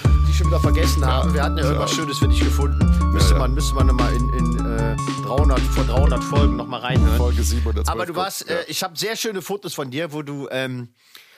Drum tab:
CC |------------------------------------------------------------------------------------------------|------------------------------------------------------------------------------------------------|------------------------------------------------------------------------------------------------|------------------------------------------------------------------------------------------------|
HH |x-----------------------x-----------x-----x-----x--x--x--x--x-----------x---x---x---x-----------|x-----------------------x-----------x-----------x-----------x-----------x---x---x---x-----------|x-----------------------x-----------x-----x-----x--x--x--x--x-----------x---x---x---x-----------|x-----------o-----------x-----------x---x---x---x-----------x-----------x---x---x---x-----x-----|
SD |------------------------------------------------o-----------------------------------------------|------------------o-----------------------------o-----------------------------------------------|------------------------------------------------o-----------------------------------------------|------------------o-----------------r-----------o-----------o-----------------r-----------------|
BD |o-----------------------------------o-----------------------------------------------------------|------------------------------------o-----------------------------------o-----------------------|o-----------------------------------o-----------------------------------------------------------|------------------------------------o-----------------------------------o-----------------------|

CC |------------------------------------x-----------------------------------------------------------|------------------------------------------------------------------------------------------------|
HH |------------------------------------------------------------------------------------------------|------------------------------------------------------------------------------------------------|
SD |o-----------------------------------------------------------------------------------------------|------------------------------------------------------------------------------------------------|
BD |o-----------------------------------o-----------------------------------------------------------|------------------------------------------------------------------------------------------------|